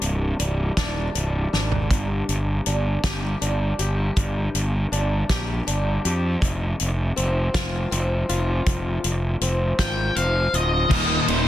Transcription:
0.00 0.32 C1 medium
0.00 1.52 C2 medium
0.00 0.39 G3 medium
0.00 0.77 D4 medium
0.00 closed hi-hat medium
0.39 0.70 C1 medium
0.39 1.14 G3 medium
0.39 closed hi-hat medium
0.77 1.07 D#1 medium
0.77 1.53 D4 medium
0.77 kick medium
0.77 snare loud
0.77 closed hi-hat medium
1.15 1.45 C1 medium
1.15 4.65 G3 medium
1.15 closed hi-hat medium
1.53 1.91 G#1 medium
1.53 2.66 D4 medium
1.53 snare medium
1.72 floor tom medium
1.91 2.21 G1 medium
1.91 3.79 G2 medium
1.91 kick medium
1.91 closed hi-hat medium
2.29 2.59 G1 medium
2.29 closed hi-hat medium
2.66 2.96 G1 medium
2.66 3.40 D4 medium
2.66 closed hi-hat medium
3.04 3.34 G1 medium
3.04 3.78 G4 medium
3.04 kick medium
3.04 snare loud
3.04 closed hi-hat medium
3.41 3.72 G1 medium
3.41 4.91 D4 medium
3.41 closed hi-hat medium
3.79 4.09 G1 medium
3.79 5.28 G4 medium
3.79 closed hi-hat medium
4.16 4.47 G1 medium
4.16 6.04 G2 medium
4.16 kick loud
4.16 closed hi-hat medium
4.54 4.84 G1 medium
4.54 closed hi-hat medium
4.92 5.22 G1 medium
4.92 5.66 D4 medium
4.92 closed hi-hat medium
5.29 5.59 A#1 medium
5.29 6.04 G4 medium
5.29 kick medium
5.29 snare loud
5.29 closed hi-hat medium
5.67 5.97 G1 medium
5.67 6.42 D4 medium
5.67 closed hi-hat medium
6.05 6.35 F2 medium
6.05 6.42 G4 medium
6.05 closed hi-hat medium
6.41 6.72 F1 loud
6.41 8.29 F2 medium
6.41 kick loud
6.41 closed hi-hat medium
6.80 7.10 F1 medium
6.80 closed hi-hat medium
7.16 7.48 F1 medium
7.16 7.90 C4 medium
7.16 closed hi-hat medium
7.54 7.85 F1 medium
7.54 8.28 F4 medium
7.54 kick medium
7.54 snare loud
7.54 closed hi-hat medium
7.91 8.22 F1 medium
7.91 9.40 C4 medium
7.91 closed hi-hat medium
8.29 8.59 F1 medium
8.29 9.78 F4 medium
8.29 closed hi-hat medium
8.66 8.97 F1 medium
8.66 10.54 F2 medium
8.66 kick loud
8.66 closed hi-hat medium
9.04 9.34 F1 medium
9.04 closed hi-hat medium
9.41 9.72 F1 medium
9.41 10.15 C4 medium
9.41 closed hi-hat medium
9.79 10.09 G#1 medium
9.79 10.52 F4 medium
9.79 10.16 G5 medium
9.79 kick medium
9.79 snare loud
9.79 closed hi-hat medium
10.16 10.46 F1 medium
10.16 10.91 C4 medium
10.16 10.55 F5 medium
10.16 closed hi-hat medium
10.53 10.84 D1 medium
10.53 10.91 F4 medium
10.53 11.28 D#5 medium
10.53 closed hi-hat medium
10.89 11.17 D#1 loud
10.89 11.47 D#2 medium
10.89 11.47 A#2 medium
10.89 11.29 D#3 loud
10.89 11.29 G3 loud
10.89 11.28 A#3 loud
10.89 11.47 D#4 medium
10.89 11.26 D#4 loud
10.89 11.47 A#4 medium
10.89 11.47 G5 medium
10.89 11.47 A#5 medium
10.89 kick loud
10.89 crash loud
11.27 11.47 D#1 loud
11.27 11.47 D#3 medium
11.27 11.47 G3 medium
11.27 11.47 A#3 medium
11.27 11.47 D#4 medium
11.27 11.47 C5 medium
11.27 ride medium

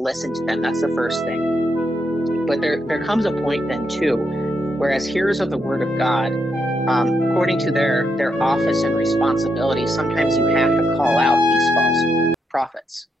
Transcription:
0.12 2.84 E2 medium
0.12 1.02 B2 medium
0.12 1.02 G#3 medium
0.12 1.02 B3 medium
0.12 1.02 E4 medium
0.12 1.02 B4 medium
1.06 1.93 B2 medium
1.06 2.84 G#3 medium
1.06 2.84 B3 medium
1.06 2.84 E4 medium
1.06 1.70 E5 medium
1.74 2.24 B4 medium
1.96 2.84 B2 medium
2.28 2.41 B4 medium
2.57 2.71 G#4 medium
2.88 5.61 D2 medium
2.88 5.60 D3 medium
2.88 5.59 F#3 medium
2.88 5.56 F#3 medium
2.88 5.55 F#4 medium
2.88 4.20 A4 medium
4.24 5.10 A4 medium
5.59 8.05 C2 medium
5.59 6.53 E3 medium
5.59 6.35 G3 medium
5.59 6.35 E4 medium
5.59 6.48 C5 medium
6.52 7.40 E3 medium
6.52 8.28 G3 medium
6.52 8.28 E4 medium
6.52 7.16 G5 medium
7.20 7.68 E5 medium
7.43 8.16 D3 medium
7.72 8.00 E5 medium
8.02 8.16 C5 medium
8.31 11.00 A1 medium
8.31 10.11 C#3 medium
8.31 10.10 E3 medium
8.31 10.09 A3 medium
8.31 10.09 E4 medium
8.31 9.64 C#5 medium
9.68 10.11 A4 medium
10.14 11.00 C#3 medium
10.14 11.00 E3 medium
10.14 10.99 A3 medium
10.14 10.99 E4 medium
10.14 10.77 E5 loud
10.83 10.92 E5 medium
11.03 12.34 E2 medium
11.03 12.34 B2 medium
11.03 12.34 E3 medium
11.03 12.34 G#3 medium
11.03 12.34 E4 medium
11.03 12.34 G#5 loud

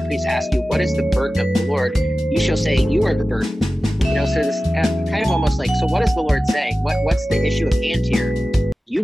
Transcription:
0.00 0.40 E2 medium
0.00 0.33 F#3 medium
0.00 0.33 B3 medium
0.00 0.33 E4 medium
0.00 0.33 F#4 medium
0.00 0.34 G#4 medium
0.00 0.23 E5 medium
0.11 closed hi-hat medium
0.24 0.31 E5 medium
0.29 0.73 D#5 medium
0.29 closed hi-hat medium
0.52 kick medium
0.52 closed hi-hat soft
0.71 1.07 D#2 medium
0.71 1.86 F#3 medium
0.71 1.86 A3 medium
0.71 1.86 C#4 medium
0.71 1.86 D#4 medium
0.71 1.86 A4 medium
0.71 1.38 C#5 medium
0.71 closed hi-hat medium
0.94 closed hi-hat soft
1.12 kick medium
1.12 closed hi-hat medium
1.35 1.86 F#2 medium
1.35 1.92 B4 medium
1.35 closed hi-hat medium
1.55 snare medium
1.55 closed hi-hat loud
1.77 closed hi-hat soft
1.95 2.30 D#2 medium
1.95 3.15 C5 medium
1.95 kick medium
1.95 closed hi-hat medium
2.18 closed hi-hat soft
2.35 2.56 G#1 medium
2.35 2.70 F#3 medium
2.35 2.70 A3 medium
2.35 2.70 C4 medium
2.35 2.70 D#4 medium
2.35 2.71 G#4 medium
2.35 closed hi-hat medium
2.59 2.75 A1 medium
2.59 closed hi-hat soft
2.76 2.96 G#1 medium
2.76 3.62 F#3 medium
2.76 3.63 A3 medium
2.76 3.63 C4 medium
2.76 3.63 D#4 medium
2.76 2.85 G#4 medium
2.76 kick medium
2.76 closed hi-hat medium
2.85 3.67 A4 medium
3.00 3.20 G#1 medium
3.00 closed hi-hat soft
3.20 3.38 A1 medium
3.42 snare medium
3.61 3.79 F#1 medium
3.61 snare medium
3.83 3.99 G#1 medium
3.83 snare medium
4.00 4.36 C#2 medium
4.00 4.59 F#3 medium
4.00 4.59 B3 medium
4.00 4.59 C#4 medium
4.00 4.59 E4 medium
4.00 4.59 G#4 medium
4.00 kick medium
4.00 crash medium
4.05 5.24 E5 medium
4.25 closed hi-hat soft
4.43 closed hi-hat medium
4.64 5.15 E2 medium
4.64 closed hi-hat soft
4.82 5.97 F#3 medium
4.82 5.98 B3 medium
4.82 5.98 C#4 medium
4.82 5.98 E4 medium
4.82 5.98 G#4 medium
4.82 snare loud
4.82 closed hi-hat medium
5.06 closed hi-hat soft
5.21 5.26 A5 medium
5.21 closed hi-hat medium
5.25 5.60 C#2 medium
5.25 5.46 G#5 medium
5.46 kick medium
5.46 closed hi-hat medium
5.65 6.01 B1 medium
5.65 6.95 F#5 loud
5.65 closed hi-hat medium
5.88 closed hi-hat soft
6.07 kick medium
6.07 closed hi-hat medium
6.29 6.45 C#2 medium
6.29 kick medium
6.29 closed hi-hat soft
6.48 muted fingered electric bass stroke soft
6.48 snare loud
6.48 closed hi-hat loud
6.71 7.05 G#1 medium
6.71 closed hi-hat medium
6.89 7.33 C#5 medium
6.89 closed hi-hat medium
7.11 kick medium
7.11 closed hi-hat soft
7.30 7.65 G#1 loud
7.30 7.88 G#3 medium
7.30 7.88 B3 medium
7.30 7.89 D4 medium
7.30 7.89 F#4 medium
7.30 7.89 G#4 medium
7.30 8.10 B4 medium
7.30 closed hi-hat medium
7.54 closed hi-hat soft
7.72 kick medium
7.72 closed hi-hat medium
7.94 8.45 B1 medium
7.94 closed hi-hat medium
8.12 8.72 G#3 medium
8.12 8.72 B3 medium
8.12 8.72 D4 medium
8.12 8.72 F#4 medium
8.12 8.72 G#4 medium
8.12 snare medium
8.12 closed hi-hat loud
8.16 8.72 B4 medium
8.36 closed hi-hat soft
8.53 8.72 G#1 medium
8.53 kick medium
8.53 closed hi-hat medium

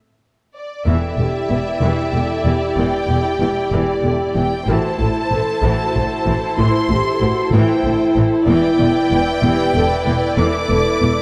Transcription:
0.56 0.85 D5 medium
0.86 0.95 E1 medium
0.86 0.95 E2 medium
0.86 1.17 E3 soft
0.86 4.64 E4 soft
0.86 4.64 G4 soft
0.86 1.16 A4 medium
0.86 4.64 D5 soft
0.86 2.78 E5 medium
1.18 1.26 E1 soft
1.18 1.27 E2 soft
1.18 1.27 D3 soft
1.18 1.51 G4 soft
1.50 1.58 E1 soft
1.50 1.58 E2 soft
1.50 1.59 E3 soft
1.50 1.82 B4 medium
1.81 1.89 E1 medium
1.81 1.89 E2 medium
1.81 2.12 E3 medium
1.81 2.14 G4 soft
2.13 2.21 E1 soft
2.13 2.22 E2 soft
2.13 2.22 D3 soft
2.13 2.46 A4 soft
2.45 2.53 E1 soft
2.45 2.54 E2 soft
2.45 2.54 E3 soft
2.45 4.64 G4 medium
2.77 2.85 E1 soft
2.77 2.85 E2 medium
2.77 3.07 E3 soft
2.77 3.71 G5 medium
3.09 3.17 E1 soft
3.09 3.17 E2 soft
3.09 3.18 D3 soft
3.40 3.48 E1 soft
3.40 3.49 E2 soft
3.40 3.49 E3 soft
3.72 3.80 E1 medium
3.72 3.80 E2 medium
3.72 4.02 E3 soft
3.72 4.36 D5 medium
4.03 4.12 E1 soft
4.03 4.11 E2 soft
4.03 4.12 D3 soft
4.36 4.44 E1 soft
4.36 4.44 E2 soft
4.36 4.45 E3 soft
4.36 4.67 G5 medium
4.66 4.76 A1 medium
4.66 4.74 A2 medium
4.66 4.97 E3 medium
4.66 8.45 E4 soft
4.66 5.00 F#4 medium
4.66 8.45 A4 soft
4.66 8.45 C5 medium
4.66 6.58 A5 medium
4.99 5.08 A1 soft
4.99 5.07 A2 soft
4.99 5.08 D3 soft
4.99 5.31 E4 soft
5.31 5.40 A1 soft
5.31 5.39 A2 soft
5.31 5.40 E3 soft
5.31 5.62 A4 medium
5.63 5.71 A1 medium
5.63 5.71 A2 medium
5.63 5.93 E3 medium
5.63 6.59 F#4 medium
5.94 6.03 A1 soft
5.94 6.02 A2 soft
5.94 6.03 D3 soft
6.26 6.35 A1 soft
6.26 6.34 A2 soft
6.26 6.35 E3 medium
6.58 6.66 A1 medium
6.58 6.66 A2 medium
6.58 6.88 E3 medium
6.58 6.90 E4 medium
6.58 7.52 C6 medium
6.89 6.98 A1 medium
6.89 6.98 A2 medium
6.89 6.97 D3 soft
6.89 7.22 G4 medium
7.21 7.29 A1 soft
7.21 7.29 A2 soft
7.21 7.30 E3 soft
7.21 7.54 F#4 medium
7.53 7.61 A1 medium
7.53 7.61 A2 medium
7.53 7.83 E3 medium
7.53 9.27 E4 medium
7.53 8.16 G5 medium
7.84 7.92 A1 medium
7.84 7.93 A2 soft
7.84 7.93 D3 soft
8.16 8.24 A1 medium
8.16 8.24 A2 medium
8.16 8.25 E3 medium
8.48 8.56 E1 medium
8.48 8.56 E2 medium
8.48 8.78 E3 medium
8.48 11.22 E4 medium
8.48 11.22 B4 medium
8.48 11.22 D5 medium
8.48 10.35 G5 loud
8.80 8.88 E1 medium
8.80 8.88 E2 medium
8.80 8.89 D3 soft
9.12 9.20 E1 soft
9.12 9.20 E2 medium
9.12 9.20 E3 soft
9.43 9.52 E1 medium
9.43 9.51 E2 medium
9.43 9.74 E3 medium
9.43 9.75 G4 medium
9.74 9.83 E1 medium
9.74 9.82 E2 medium
9.74 9.85 D3 medium
9.74 10.07 A4 medium
10.06 10.15 E1 medium
10.06 10.14 E2 medium
10.06 10.15 E3 medium
10.06 10.38 B4 medium
10.38 10.47 E1 medium
10.38 10.46 E2 medium
10.38 10.69 E3 medium
10.38 11.22 A4 medium
10.38 11.22 D6 loud
10.70 10.78 E1 medium
10.70 10.78 E2 medium
10.70 10.80 D3 medium
11.01 11.10 E1 medium
11.01 11.09 E2 soft
11.01 11.11 E3 medium

